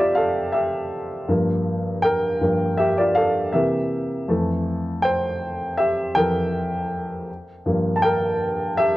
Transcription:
Already playing: F2 E3 A3 G4 C5 D5 E5 G5
0.00 F4
0.15 A4 F5
0.52 G4 E5
1.28 G2 F3 A#3
2.02 A#4 G5
2.41 G2 F3 A#3
2.78 G4 E5
2.98 F4 D5
3.15 A4 F5
3.53 C3 E3 A#3 G4 E5
4.28 F2 E3 A3
5.02 C5 G5
5.77 G4 E5
6.15 F2 E3 A4 A#4 G5
7.66 G2 F3 A#3
7.96 A5
8.02 A#4 G5
8.77 G4 E5

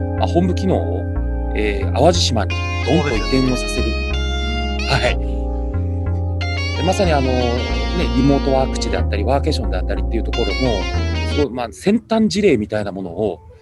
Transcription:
Already playing: F2 C4 D4 G#4 G5
0.18 F2
1.16 A#1
1.82 F2
2.15 F2
2.51 F4
2.84 G#4
3.13 F1 G#3 D#4 F4 G#4
3.17 C#5
3.49 D#5
3.77 C2
4.10 C2 F5
4.80 F5
5.08 A#1 C4 D4 G4 G#4
5.74 F2
6.06 F2
6.42 F5
6.58 C#5
6.76 A#4
6.91 F4
7.04 D#2 C4 C#4 E4 F4 G4
7.25 D#4
7.41 C#4
7.58 A#3
7.70 A#1
7.74 A#3
8.02 A#1
8.99 D#2
9.64 A#1
9.97 A#1
10.34 F5
10.51 C#5
10.65 A#4
10.81 F4
10.94 E2 E3 A#3 C#4 G4
10.98 E4
11.15 D#4
11.31 C#4

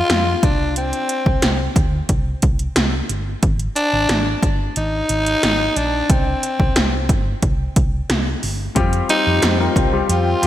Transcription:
Already playing: F4
0.10 F2, snare, closed hi-hat
0.43 C2 D4, kick, closed hi-hat
0.76 C4, closed hi-hat
0.93 closed hi-hat
1.09 closed hi-hat
1.26 C2, kick
1.42 C2, snare, closed hi-hat
1.76 D2, kick, closed hi-hat
2.09 C2, kick, closed hi-hat
2.42 C2, kick, closed hi-hat
2.59 closed hi-hat
2.76 C2, snare, closed hi-hat
3.09 G1, closed hi-hat
3.43 G#1, kick, closed hi-hat
3.59 closed hi-hat
3.76 D4, closed hi-hat
3.93 G#1
4.09 G#1, snare, closed hi-hat
4.43 G1, kick, closed hi-hat
4.76 G#1 D#4, closed hi-hat
5.09 G#1, closed hi-hat
5.26 closed hi-hat
5.43 G#1, snare, closed hi-hat
5.76 A#1 D4, closed hi-hat
6.10 C2 C4, kick, closed hi-hat
6.43 closed hi-hat
6.60 C2, kick
6.76 C2, snare, closed hi-hat
7.09 G1, kick, closed hi-hat
7.42 C2, kick, closed hi-hat
7.76 C2, kick, closed hi-hat
8.10 C2, snare, closed hi-hat
8.43 G1, open hi-hat
8.75 F2 G3 C4 F4 G4 C5 G5 C6, kick, closed hi-hat
8.93 closed hi-hat
9.09 G3 C4 D#4 F4 G4, closed hi-hat
9.27 F2
9.42 F2, snare, clap, closed hi-hat
9.59 G3 C4 F4 A#4
9.76 C2, kick, closed hi-hat
9.93 G3 C4 F4 G4
10.09 F2 F4, closed hi-hat
10.42 F2 G3 C4 F4, closed hi-hat

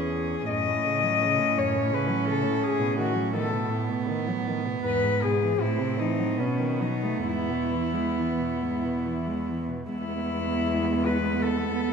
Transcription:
Already playing: E2 E3 C#4 G#4
0.48 F#2 A2 C#4 D#5
0.66 A2
0.85 C#3
1.03 F#3
1.23 C#3
1.39 A2
1.56 F#2 C#5
1.75 A2
1.91 C#3 B4
2.08 F#3
2.26 C#3 A4
2.43 A2
2.62 A2 G#4
2.79 B2
2.96 D#3 F#4
3.14 F#3
3.33 D#3 B3 A4
3.51 B2
3.69 A2
3.88 B2
4.08 D#3
4.27 F#3
4.47 D#3
4.66 B2
4.85 E2 G#2 B4
5.03 G#2
5.22 B2 G#4
5.42 E3
5.59 A2 C4 E4
5.78 C3
5.98 E3 D#4
6.18 F#3
6.37 B2 B3 C#4
6.59 D#3
6.80 F#3 D#4
7.03 A3
7.24 E2 G#2 E4
7.49 B2
7.71 E3
7.93 G#3
8.17 E3
8.39 B2
8.62 G#2
8.84 B2
9.05 E3
9.26 G#3
9.47 E3
9.68 B2
9.89 E2 G#3 B3 E4
11.05 B4
11.42 A4

